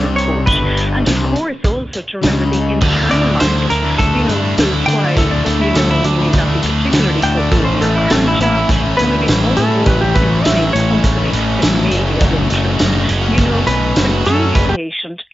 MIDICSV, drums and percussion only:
0, 0, Header, 1, 2, 480
1, 0, Start_track
1, 0, Tempo, 586510
1, 387, Time_signature, 4, 2, 24, 8
1, 12087, End_track
2, 0, Start_track
2, 0, Title_t, "Drums"
2, 149, Note_on_c, 9, 42, 61
2, 231, Note_off_c, 9, 42, 0
2, 387, Note_on_c, 9, 36, 99
2, 388, Note_on_c, 9, 42, 73
2, 469, Note_off_c, 9, 36, 0
2, 469, Note_off_c, 9, 42, 0
2, 631, Note_on_c, 9, 42, 55
2, 713, Note_off_c, 9, 42, 0
2, 870, Note_on_c, 9, 42, 78
2, 870, Note_on_c, 9, 54, 108
2, 877, Note_on_c, 9, 38, 98
2, 952, Note_off_c, 9, 42, 0
2, 952, Note_off_c, 9, 54, 0
2, 959, Note_off_c, 9, 38, 0
2, 1110, Note_on_c, 9, 42, 57
2, 1192, Note_off_c, 9, 42, 0
2, 1343, Note_on_c, 9, 42, 82
2, 1345, Note_on_c, 9, 36, 102
2, 1425, Note_off_c, 9, 42, 0
2, 1427, Note_off_c, 9, 36, 0
2, 1579, Note_on_c, 9, 42, 58
2, 1661, Note_off_c, 9, 42, 0
2, 1825, Note_on_c, 9, 42, 71
2, 1825, Note_on_c, 9, 54, 96
2, 1831, Note_on_c, 9, 38, 102
2, 1907, Note_off_c, 9, 42, 0
2, 1907, Note_off_c, 9, 54, 0
2, 1913, Note_off_c, 9, 38, 0
2, 2068, Note_on_c, 9, 42, 54
2, 2150, Note_off_c, 9, 42, 0
2, 2302, Note_on_c, 9, 49, 91
2, 2306, Note_on_c, 9, 36, 109
2, 2384, Note_off_c, 9, 49, 0
2, 2388, Note_off_c, 9, 36, 0
2, 2542, Note_on_c, 9, 42, 58
2, 2624, Note_off_c, 9, 42, 0
2, 2783, Note_on_c, 9, 42, 87
2, 2783, Note_on_c, 9, 54, 103
2, 2790, Note_on_c, 9, 38, 110
2, 2865, Note_off_c, 9, 42, 0
2, 2865, Note_off_c, 9, 54, 0
2, 2872, Note_off_c, 9, 38, 0
2, 3028, Note_on_c, 9, 42, 62
2, 3110, Note_off_c, 9, 42, 0
2, 3268, Note_on_c, 9, 36, 78
2, 3271, Note_on_c, 9, 42, 85
2, 3350, Note_off_c, 9, 36, 0
2, 3353, Note_off_c, 9, 42, 0
2, 3512, Note_on_c, 9, 42, 66
2, 3594, Note_off_c, 9, 42, 0
2, 3747, Note_on_c, 9, 42, 89
2, 3747, Note_on_c, 9, 54, 103
2, 3753, Note_on_c, 9, 38, 104
2, 3828, Note_off_c, 9, 42, 0
2, 3828, Note_off_c, 9, 54, 0
2, 3835, Note_off_c, 9, 38, 0
2, 3995, Note_on_c, 9, 42, 71
2, 4077, Note_off_c, 9, 42, 0
2, 4229, Note_on_c, 9, 36, 102
2, 4229, Note_on_c, 9, 42, 89
2, 4311, Note_off_c, 9, 36, 0
2, 4311, Note_off_c, 9, 42, 0
2, 4467, Note_on_c, 9, 42, 74
2, 4549, Note_off_c, 9, 42, 0
2, 4709, Note_on_c, 9, 42, 93
2, 4709, Note_on_c, 9, 54, 109
2, 4715, Note_on_c, 9, 38, 113
2, 4790, Note_off_c, 9, 42, 0
2, 4790, Note_off_c, 9, 54, 0
2, 4797, Note_off_c, 9, 38, 0
2, 4944, Note_on_c, 9, 42, 66
2, 5026, Note_off_c, 9, 42, 0
2, 5181, Note_on_c, 9, 42, 95
2, 5187, Note_on_c, 9, 36, 89
2, 5262, Note_off_c, 9, 42, 0
2, 5269, Note_off_c, 9, 36, 0
2, 5422, Note_on_c, 9, 42, 64
2, 5504, Note_off_c, 9, 42, 0
2, 5669, Note_on_c, 9, 42, 87
2, 5669, Note_on_c, 9, 54, 105
2, 5676, Note_on_c, 9, 38, 103
2, 5751, Note_off_c, 9, 42, 0
2, 5751, Note_off_c, 9, 54, 0
2, 5758, Note_off_c, 9, 38, 0
2, 5910, Note_on_c, 9, 42, 65
2, 5991, Note_off_c, 9, 42, 0
2, 6151, Note_on_c, 9, 42, 84
2, 6152, Note_on_c, 9, 36, 100
2, 6233, Note_off_c, 9, 42, 0
2, 6234, Note_off_c, 9, 36, 0
2, 6398, Note_on_c, 9, 42, 62
2, 6480, Note_off_c, 9, 42, 0
2, 6630, Note_on_c, 9, 42, 92
2, 6630, Note_on_c, 9, 54, 110
2, 6637, Note_on_c, 9, 38, 108
2, 6712, Note_off_c, 9, 42, 0
2, 6712, Note_off_c, 9, 54, 0
2, 6718, Note_off_c, 9, 38, 0
2, 6877, Note_on_c, 9, 42, 59
2, 6959, Note_off_c, 9, 42, 0
2, 7113, Note_on_c, 9, 36, 90
2, 7115, Note_on_c, 9, 42, 87
2, 7195, Note_off_c, 9, 36, 0
2, 7197, Note_off_c, 9, 42, 0
2, 7355, Note_on_c, 9, 42, 65
2, 7437, Note_off_c, 9, 42, 0
2, 7595, Note_on_c, 9, 42, 85
2, 7595, Note_on_c, 9, 54, 102
2, 7602, Note_on_c, 9, 38, 99
2, 7677, Note_off_c, 9, 42, 0
2, 7677, Note_off_c, 9, 54, 0
2, 7684, Note_off_c, 9, 38, 0
2, 7828, Note_on_c, 9, 42, 66
2, 7910, Note_off_c, 9, 42, 0
2, 8068, Note_on_c, 9, 42, 87
2, 8073, Note_on_c, 9, 36, 99
2, 8150, Note_off_c, 9, 42, 0
2, 8155, Note_off_c, 9, 36, 0
2, 8309, Note_on_c, 9, 42, 71
2, 8314, Note_on_c, 9, 36, 81
2, 8391, Note_off_c, 9, 42, 0
2, 8395, Note_off_c, 9, 36, 0
2, 8554, Note_on_c, 9, 42, 102
2, 8554, Note_on_c, 9, 54, 109
2, 8560, Note_on_c, 9, 38, 112
2, 8635, Note_off_c, 9, 42, 0
2, 8635, Note_off_c, 9, 54, 0
2, 8642, Note_off_c, 9, 38, 0
2, 8802, Note_on_c, 9, 42, 68
2, 8883, Note_off_c, 9, 42, 0
2, 9034, Note_on_c, 9, 42, 103
2, 9035, Note_on_c, 9, 36, 86
2, 9116, Note_off_c, 9, 36, 0
2, 9116, Note_off_c, 9, 42, 0
2, 9274, Note_on_c, 9, 42, 67
2, 9355, Note_off_c, 9, 42, 0
2, 9511, Note_on_c, 9, 42, 85
2, 9511, Note_on_c, 9, 54, 108
2, 9518, Note_on_c, 9, 38, 102
2, 9593, Note_off_c, 9, 42, 0
2, 9593, Note_off_c, 9, 54, 0
2, 9600, Note_off_c, 9, 38, 0
2, 9749, Note_on_c, 9, 42, 70
2, 9831, Note_off_c, 9, 42, 0
2, 9988, Note_on_c, 9, 42, 87
2, 9992, Note_on_c, 9, 36, 107
2, 10070, Note_off_c, 9, 42, 0
2, 10074, Note_off_c, 9, 36, 0
2, 10230, Note_on_c, 9, 42, 70
2, 10311, Note_off_c, 9, 42, 0
2, 10469, Note_on_c, 9, 42, 85
2, 10469, Note_on_c, 9, 54, 107
2, 10476, Note_on_c, 9, 38, 111
2, 10551, Note_off_c, 9, 42, 0
2, 10551, Note_off_c, 9, 54, 0
2, 10557, Note_off_c, 9, 38, 0
2, 10711, Note_on_c, 9, 42, 65
2, 10793, Note_off_c, 9, 42, 0
2, 10947, Note_on_c, 9, 42, 91
2, 10950, Note_on_c, 9, 36, 90
2, 11029, Note_off_c, 9, 42, 0
2, 11032, Note_off_c, 9, 36, 0
2, 11188, Note_on_c, 9, 42, 67
2, 11270, Note_off_c, 9, 42, 0
2, 11425, Note_on_c, 9, 42, 85
2, 11425, Note_on_c, 9, 54, 104
2, 11431, Note_on_c, 9, 38, 104
2, 11507, Note_off_c, 9, 42, 0
2, 11507, Note_off_c, 9, 54, 0
2, 11513, Note_off_c, 9, 38, 0
2, 11666, Note_on_c, 9, 42, 64
2, 11748, Note_off_c, 9, 42, 0
2, 11906, Note_on_c, 9, 42, 93
2, 11911, Note_on_c, 9, 36, 108
2, 11988, Note_off_c, 9, 42, 0
2, 11992, Note_off_c, 9, 36, 0
2, 12087, End_track
0, 0, End_of_file